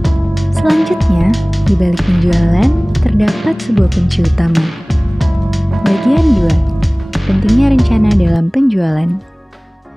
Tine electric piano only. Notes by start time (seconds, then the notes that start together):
0.03 A2 F#3 G#3 E4
0.54 A2 F#3 G#3 E4
0.68 A2 F#3 G#3 E4
2.28 A2 F#3 G#3 E4
2.62 A#2 G3 A3 F4
3.27 A#2 G3 A3 F4
4.88 A#2 G3 A3 F4
5.20 A2 F#3 G#3 E4
5.70 A2 F#3 G#3 E4
5.84 A2 F#3 G#3 E4
7.44 A2 F#3 G#3 E4
7.78 A#2 G3 A3 F4